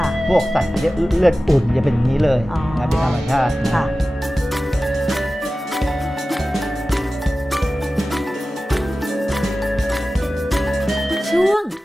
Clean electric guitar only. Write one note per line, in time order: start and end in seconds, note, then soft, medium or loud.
0.02 0.60 E3 medium
0.02 0.61 G#3 medium
0.02 0.60 B3 medium
0.60 0.74 G#3 soft
0.60 0.75 B3 medium
0.60 0.75 D#4 medium
0.75 1.09 E3 medium
0.75 1.10 G#3 medium
0.75 1.11 B3 medium
1.10 1.69 E3 medium
1.10 1.69 G#3 medium
1.10 1.69 B3 medium
1.10 1.67 D#4 medium
1.69 1.83 G#3 soft
1.69 1.84 B3 soft
1.69 1.84 D#4 medium
1.83 2.54 E3 medium
1.83 2.55 G#3 medium
1.83 2.56 B3 medium
1.83 2.57 D#4 medium
2.55 2.78 E3 medium
2.55 2.78 G#3 medium
2.55 2.78 B3 medium
2.55 2.76 D#4 medium
2.77 2.92 G#3 soft
2.77 2.93 B3 soft
2.77 2.92 D#4 soft
2.92 3.50 D3 medium
2.92 3.51 A3 medium
2.92 3.50 C#4 loud
2.92 3.48 F#4 medium
3.50 3.64 A3 soft
3.50 3.64 C#4 soft
3.50 3.65 F#4 medium
3.64 4.01 D3 medium
3.64 4.00 A3 medium
3.64 4.01 C#4 medium
3.64 4.02 F#4 medium
4.01 4.71 A3 medium
4.01 4.73 C#4 medium
4.01 4.73 F#4 medium
4.71 4.94 D3 medium
4.71 4.95 A3 medium
4.71 4.95 C#4 medium
4.71 4.93 F#4 medium
4.94 5.08 A3 soft
4.94 5.10 C#4 soft
4.94 5.09 F#4 soft
5.09 5.44 A3 medium
5.09 5.45 F#4 medium
5.44 5.67 D3 medium
5.44 5.67 A3 medium
5.44 5.66 C#4 medium
5.44 5.64 F#4 medium
5.65 5.79 A3 soft
5.65 5.80 C#4 soft
5.65 5.81 F#4 medium
5.80 6.39 D3 medium
5.80 6.39 A3 medium
5.80 6.38 C#4 medium
5.80 6.37 F#4 medium
6.38 6.52 A3 soft
6.38 6.53 C#4 soft
6.38 6.53 F#4 medium
6.53 6.90 D3 medium
6.53 6.89 A3 medium
6.53 6.90 C#4 medium
6.53 6.91 F#4 medium
6.90 7.62 A3 medium
6.90 7.63 C#4 medium
6.90 7.64 F#4 medium
7.62 7.84 D3 medium
7.62 7.85 A3 medium
7.62 7.84 C#4 medium
7.62 7.83 F#4 medium
7.84 7.98 A3 soft
7.84 7.98 C#4 soft
7.84 7.99 F#4 medium
7.98 8.32 D3 medium
7.98 8.33 A3 medium
7.98 8.34 C#4 medium
7.98 8.35 F#4 medium
8.33 8.56 D3 medium
8.33 8.56 A3 medium
8.33 8.56 C#4 medium
8.33 8.55 F#4 medium
8.56 8.70 A3 soft
8.56 8.70 C#4 soft
8.56 8.71 F#4 medium
8.69 9.28 C#3 medium
8.69 9.29 G#3 medium
8.69 9.28 B3 medium
8.69 9.27 E4 loud
9.28 9.42 G#3 medium
9.28 9.42 B3 medium
9.28 9.43 E4 medium
9.42 9.78 C#3 medium
9.42 9.79 G#3 medium
9.42 9.79 B3 medium
9.42 9.80 E4 medium
9.79 10.49 C#3 medium
9.79 10.51 G#3 medium
9.79 10.52 B3 medium
9.79 10.52 E4 medium
10.50 10.73 C#3 medium
10.50 10.74 G#3 medium
10.50 10.72 B3 medium
10.50 10.71 E4 medium
10.72 10.86 G#3 soft
10.72 10.87 B3 soft
10.72 10.87 E4 medium
10.87 11.21 C#3 medium
10.87 11.22 G#3 medium
10.87 11.23 B3 medium
10.87 11.24 E4 medium
11.23 11.45 C#3 medium
11.23 11.46 G#3 medium
11.23 11.45 B3 medium
11.23 11.43 E4 medium
11.44 11.54 G#3 soft
11.44 11.54 B3 soft
11.44 11.54 E4 medium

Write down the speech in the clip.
พวกสัตว์เลือดอุ่นจะเป็นอย่างนี้เลยนะเป็นธรรมชาตินะช่วง